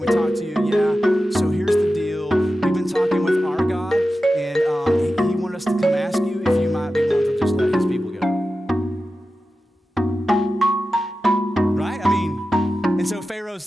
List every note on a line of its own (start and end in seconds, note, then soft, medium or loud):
0.07 0.31 G#3 loud
0.07 0.31 A#3 medium
0.07 0.31 F4 medium
0.07 0.31 F#4 loud
0.07 0.68 A#4 loud
0.56 0.99 G#3 medium
0.56 1.00 A#3 medium
0.56 1.00 F4 medium
0.56 1.00 F#4 medium
0.72 1.05 G#4 medium
1.03 1.33 G#3 medium
1.03 1.33 A#3 medium
1.03 1.33 F4 medium
1.03 1.33 F#4 medium
1.03 1.64 F#4 medium
1.35 2.23 F#2 medium
1.35 2.23 G#3 medium
1.35 2.24 B3 medium
1.35 2.24 D#4 medium
1.35 2.24 F#4 loud
1.68 2.33 G#4 medium
2.31 2.54 F#2 medium
2.31 2.54 G#3 medium
2.31 2.54 B3 medium
2.31 2.54 D#4 medium
2.31 2.54 F#4 medium
2.31 2.97 F#4 medium
2.63 2.86 F#3 loud
2.63 2.86 C#4 medium
2.63 2.86 D#4 medium
2.63 2.86 F4 loud
2.95 3.10 A#4 medium
3.11 3.55 F#3 medium
3.11 3.55 C#4 medium
3.11 3.55 D#4 medium
3.11 3.55 F4 medium
3.27 3.93 F#4 medium
3.58 3.88 F#2 medium
3.58 3.88 A#3 medium
3.58 3.88 B3 medium
3.58 3.88 D#4 medium
3.58 3.88 F#4 medium
3.91 4.24 A#4 medium
4.23 4.56 C#5 medium
4.55 4.86 A#4 medium
4.86 5.10 F#2 medium
4.86 5.10 A#3 medium
4.86 5.10 B3 medium
4.86 5.10 D#4 medium
4.86 5.10 F#4 medium
4.86 5.78 A#4 loud
5.18 5.41 G#3 loud
5.18 5.42 A#3 medium
5.18 5.42 F4 medium
5.18 5.42 F#4 loud
5.66 6.10 G#3 medium
5.66 6.10 A#3 medium
5.66 6.10 F4 medium
5.66 6.10 F#4 medium
5.83 6.48 C#5 medium
6.14 6.43 G#3 medium
6.14 6.43 A#3 medium
6.14 6.43 F4 medium
6.14 6.44 F#4 medium
6.46 7.34 F#2 medium
6.46 7.34 G#3 medium
6.46 7.34 B3 medium
6.46 7.34 D#4 medium
6.46 7.34 F#4 loud
6.46 6.96 B4 medium
6.95 7.10 A#4 medium
7.11 7.60 G#4 medium
7.41 7.65 F#2 medium
7.41 7.65 G#3 medium
7.41 7.65 B3 medium
7.41 7.65 D#4 medium
7.41 7.65 F#4 medium
7.59 8.50 F#4 medium
7.73 7.97 F#3 medium
7.73 7.97 C#4 medium
7.73 7.97 D#4 medium
7.73 7.97 F4 loud
8.22 8.65 F#3 medium
8.22 8.65 C#4 medium
8.22 8.66 D#4 medium
8.22 8.66 F5 medium
8.69 8.99 F#2 medium
8.69 8.99 A#3 medium
8.69 8.99 B3 medium
8.69 8.99 D#4 medium
8.69 8.99 F#4 medium
9.97 10.20 F#2 medium
9.97 10.20 A#3 medium
9.97 10.20 B3 medium
9.97 10.20 D#4 medium
9.97 10.20 F#4 medium
10.28 10.88 G#3 loud
10.28 10.88 A#3 medium
10.28 10.88 F4 medium
10.28 10.88 F#4 loud
10.28 10.62 G#5 medium
10.61 10.94 C#6 loud
10.93 11.26 A#5 loud
11.24 11.48 G#3 medium
11.24 11.48 A#3 medium
11.24 11.48 F4 medium
11.24 11.48 F#4 medium
11.24 12.04 B5 loud
11.56 11.80 F#2 loud
11.56 11.80 G#3 medium
11.56 11.80 B3 medium
11.56 11.80 D#4 medium
11.56 11.80 F#4 loud
12.05 12.28 F#2 medium
12.05 12.28 G#3 medium
12.05 12.28 B3 medium
12.05 12.28 D#4 medium
12.05 12.28 F#4 medium
12.05 12.54 B5 loud
12.52 12.75 F#2 medium
12.52 12.76 G#3 medium
12.52 12.76 B3 medium
12.52 12.76 D#4 medium
12.52 12.76 F#4 medium
12.52 13.12 A#5 medium
12.84 13.07 F#3 loud
12.84 13.07 C#4 medium
12.84 13.08 D#4 medium
12.84 13.08 F4 loud